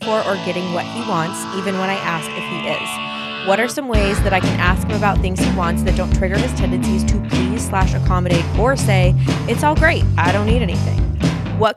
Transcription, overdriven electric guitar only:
\new Staff \with { instrumentName = "Overdriven electric guitar" } { \clef bass \time 4/4 \key d \lydian \tempo 4 = 124 <a, e a cis' e'>2 <a, e a cis' e'>4. <d a d' fis'>8~ | <d a d' fis'>4. <d a d' fis'>2 r8 | <a, e>4 <a, fis>8 <a, fis>8 <a, e>4 <a, fis>8 <d a>8 | <d a>4 <d b>8 <d b>8 <d a>4 <d b>8 <f, c>8 |
<f, c>4 <f, d>8 <f, d>8 <f, c>4 <f, d>8 <f, d>8 | <g, d>4 <g, e>8 <g, e>8 <g, d>4 <g, e>8 <g, e>8 | }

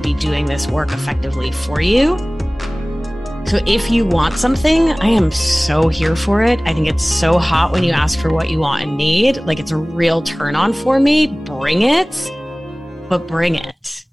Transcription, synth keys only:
\new Staff \with { instrumentName = "Synth keys" } { \time 4/4 \key ees \dorian \tempo 4 = 140 <des' c'' des'' c'''>4 f'8 des'8 c'4 c'''8 des''8 | aes''4 ees'8 des'8 aes4 aes''8 ees''8 | aes''4 ees'8 des'8 aes4 aes''8 ees''8 | c'''4 f'8 des'8 c''4 c'''8 des''8 |
c'''4 f'8 des'8 c'4 c'''8 des''8 | r1 | r1 | r1 | }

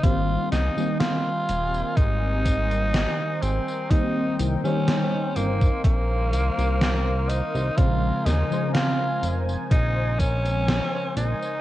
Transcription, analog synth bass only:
\new Staff \with { instrumentName = "Analog synth bass" } { \clef bass \time 4/4 \key aes \major \tempo 4 = 62 aes,,16 r16 c,16 r8. ees,,16 r16 aes,,4 r8 aes,,16 r16 | r8 c,16 r8. g,,16 r16 bes,,8 c,16 c,8. r16 c,16 | bes,,16 r16 ees,16 r8. f,,16 r16 bes,,4 r8 bes,,16 r16 | }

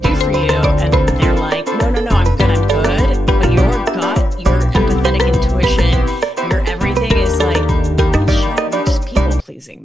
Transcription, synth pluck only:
\new Staff \with { instrumentName = "Synth pluck" } { \time 4/4 \key g \mixolydian \tempo 4 = 102 c''16 c''8. d''8 c''8 f'4. r8 | b'8 a'4 g'16 f'4 r4 r16 | a'8 g'16 b'8. b'2 r8 | bes'8 a'4 g'16 ees'4 r4 r16 | }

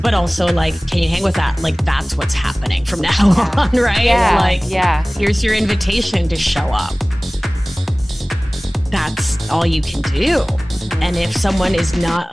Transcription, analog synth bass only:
\new Staff \with { instrumentName = "Analog synth bass" } { \clef bass \time 4/4 \key cis \minor \tempo 4 = 138 r16 e,16 e,16 e,16 r16 e,16 e,16 e,,16 r16 e,16 b,,16 e,16 r16 e,16 e,16 e,16 | r16 cis,16 cis,16 cis,16 r16 cis,16 cis,16 gis,,16 r16 cis,16 b,,16 cis,16 r16 cis,16 cis,16 cis,16 | r16 cis,16 cis,16 cis,16 r16 cis,16 cis,16 gis,,16 r16 cis,16 b,,16 cis,16 r16 b,,16 cis,16 cis,16 | r16 fis,,16 fis,,16 fis,,16 r16 fis,,16 fis,,16 fis,16 r16 fis,,16 e,,16 fis,,16 r16 fis,,16 fis,,16 fis,,16 |
r16 fis,,16 fis,,16 fis,,16 r16 fis,,16 fis,,16 fis,16 r16 fis,,16 e,,16 fis,,16 r16 fis,,16 fis,,16 fis,,16 | r16 a,,16 a,,16 a,,16 r16 a,,16 a,,16 a,16 r16 a,,16 e,,16 a,,16 r16 a,,16 a,,16 a,,16 | r16 a,,16 a,,16 a,,16 r16 a,,16 a,,16 a,16 r16 a,,16 e,,16 a,,16 r16 e,,16 a,,16 a,,16 | }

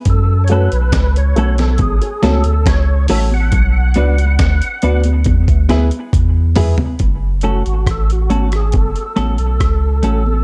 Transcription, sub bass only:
\new Staff \with { instrumentName = "Sub bass" } { \clef bass \time 4/4 \key fis \minor \tempo 4 = 69 fis,8. b,,16 cis,8 b,,8 a,,16 r16 cis,16 d,16 cis,8 a,,8 | b,,8 cis,8 d,16 r16 d,8 e,16 d,16 d,16 r16 e,8 e,16 r16 | fis,,8. gis,,16 a,,8 gis,,8 fis,,16 r16 a,,16 b,,16 cis,8 a,,8 | }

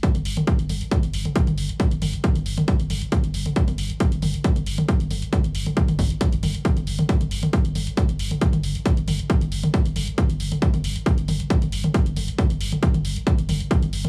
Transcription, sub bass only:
\new Staff \with { instrumentName = "Sub bass" } { \clef bass \time 4/4 \key c \dorian \tempo 4 = 136 r16 g,,16 g,,16 r8 g,,16 g,,16 r8 g,,16 g,,16 r8 g,,16 g,,16 r16 | r16 g,,16 g,,16 r8 g,,16 g,,16 r8 g,,16 g,,16 r8 g,,16 g,,16 r16 | r16 g,,16 g,,16 r8 g,,16 g,,16 r8 g,,16 g,,16 r8 g,,16 g,,16 r16 | r16 g,,16 g,,16 r8 g,,16 g,,16 r8 g,,16 g,,16 r8 g,,16 g,,16 r16 |
r16 g,,16 g,,16 r8 g,,16 g,,16 r8 g,,16 g,,16 r8 g,,16 g,,16 r16 | r16 g,,16 g,,16 r8 g,,16 g,,16 r8 g,,16 g,,16 r8 g,,16 g,,16 r16 | r16 g,,16 g,,16 r8 g,,16 g,,16 r8 g,,16 g,,16 r8 g,,16 g,,16 r16 | r16 g,,16 g,,16 r8 g,,16 g,,16 r8 g,,16 g,,16 r8 g,,16 g,,16 r16 | }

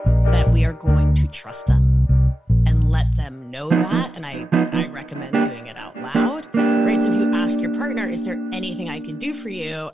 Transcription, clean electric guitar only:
\new Staff \with { instrumentName = "Clean electric guitar" } { \time 4/4 \key bes \mixolydian \tempo 4 = 74 r1 | r8 <f b dis'>16 <f b dis'>16 r8 <f b dis'>16 <f b dis'>16 r8 <bes d' g'>16 r8. <bes d' g'>16 r16 | <bes d' g'>1 | }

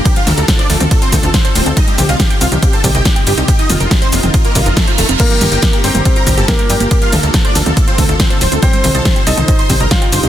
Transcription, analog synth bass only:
\new Staff \with { instrumentName = "Analog synth bass" } { \clef bass \time 4/4 \key d \phrygian \tempo 4 = 140 r8 d,16 d,16 r8 d,16 d,16 r8 d,16 d,16 r8 d,,16 d,16 | r8 c,16 c,16 r8 c,16 c,16 r8 c,16 c,16 r8 g,,16 c,16 | r8 f,,16 f,,16 r8 f,,16 f,,16 r8 c,16 f,,16 r8 ees,,16 f,,16 | r8 g,,16 g,,16 r8 g,,16 g,,16 r8 g,,16 g,,16 r8 g,16 g,,16 |
r8 d,16 d,16 r8 d,16 d,16 r8 d,16 d,16 r8 d,,16 d,16 | r8 c,16 c,16 r8 c,16 c,16 r8 c,16 c,16 r8 g,,16 c,16 | }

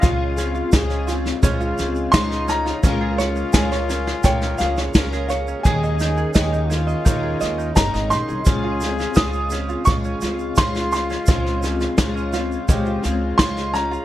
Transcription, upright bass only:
\new Staff \with { instrumentName = "Upright bass" } { \clef bass \time 4/4 \key des \lydian \tempo 4 = 85 des,4 des,4 des,8 des,8 des,4 | des,4 des,4 des,8 des,8 des,4 | ees,4 ees,4 ees,8 ees,8 g,,16 aes,,16 bes,,16 c,16 | des,4 des,4 des,8 des,8 des,4 |
des,4 des,4 des,8 des,8 des,4 | }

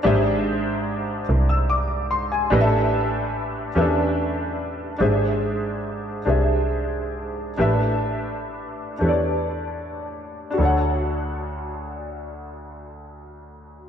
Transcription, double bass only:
\new Staff \with { instrumentName = "Double bass" } { \clef bass \time 6/8 \key d \major \tempo 4. = 47 gis,,4. bis,,4. | a,,4. e,4. | gis,,4. bis,,4. | a,,4. e,4. |
d,2. | }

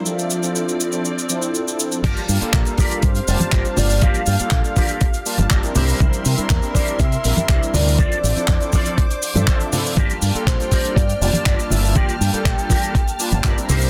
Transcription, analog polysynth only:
\new Staff \with { instrumentName = "Analog polysynth" } { \time 4/4 \key g \dorian \tempo 4 = 121 <f c' d' a' e''>8. <f c' d' e' a'>8 <f c' d' e' a'>8 <f c' d' e' a'>16 r8 <f c' d' e' a'>8. <f c' d' e' a'>8. | <g bes d' f' a''>8. <g bes d' f' a'>8 <g bes d' f' a'>8 <g bes d' f' a'>16 r8 <g bes d' f' a''>8. <g bes d' f' a''>8. | <g f' a''>8. <g bes d' f' a'>8 <g bes d' f' a'>8 <g bes d' f' a'>16 r8 <g bes d' f' a''>8. <g c' d' e' bes'>8. | <g c' d' e' bes'>8. <g c' d' e' bes'>8 <g c' d' e' bes'>8 <g c' d' e' bes'>16 r8 <g c' d' e' bes'>8. <g c' d' e' bes'>8. |
<f c' d' a' e''>8. <f c' d' e' a'>8 <f c' d' e' a'>8 <f c' d' e' a'>16 r8. <f c' d' a' e''>8. <f c' d' e' a'>16 <f c' d' e' a'>16 | <bes f' a''>8. <g bes d' f' a'>8 <g bes d' f' a'>8 <g bes d' f' a'>16 r8 <g bes d' f' a''>8. <g bes d' f' a''>8. | <g bes d' f'>8. <g bes d' f' a'>8 <g bes d' f' a'>8 <g bes d' f' a'>16 r8 <g bes d' f' a''>8. <g c' d' e' bes'>8. | }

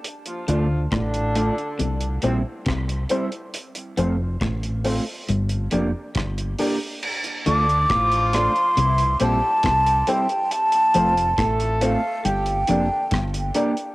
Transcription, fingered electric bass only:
\new Staff \with { instrumentName = "Fingered electric bass" } { \clef bass \time 4/4 \key d \minor \tempo 4 = 69 r8 d,8 a,,8. r16 c,8 bes,,16 r16 c,8 r8 | r8 f,,8 a,,8. r16 g,,8 f,,16 r16 g,,8 r8 | r8 d,8 a,,8. r16 c,8 bes,,16 r16 c,8 r8 | r8 f,,8 a,,8. r16 g,,8 f,,16 r16 g,,8 r8 | }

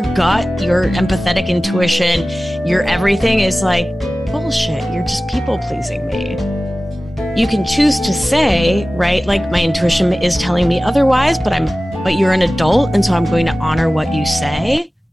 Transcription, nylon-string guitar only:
\new Staff \with { instrumentName = "Nylon-string guitar" } { \time 4/4 \key d \major \tempo 4 = 114 << { <b d' g'>8 <b d' g'>4 <g cis' e'>4. <g cis' e'>8 r8 | <a b fis'>4 <a b fis'>4 <a b fis'>4 r8 <c' g' b'>8~ | <c' g' b'>4 <c' g' b'>4 <c' fis' bes'>4. <b e' a'>8~ | <b e' a'>4 r8 <b e' a'>4. <b e' a'>8 r8 |
<g b e'>4 r8 <e bes d'>4 <e ais d'>4 <e a d'>8~ | <e a d'>4 <e a d'>4 r8 <e a d'>4 <g b cis'>8~ | <g b cis'>4 <g b cis'>4. <g b cis'>4. | } \\ { e2 a,2 | d2 a,2 | a2 d2 | g2 d2 |
cis2 fis,2 | b,2 fis,2 | a,2 e2 | } >> }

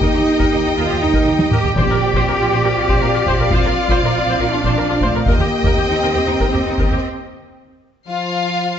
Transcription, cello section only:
\new Staff \with { instrumentName = "Cello section" } { \time 7/8 \key ees \lydian \tempo 4 = 120 ees'4. f'8 ees'4 g'8 | g'2.~ g'8 | f'2 d'4 a8 | bes4 c'2~ c'8 |
r2. r8 | }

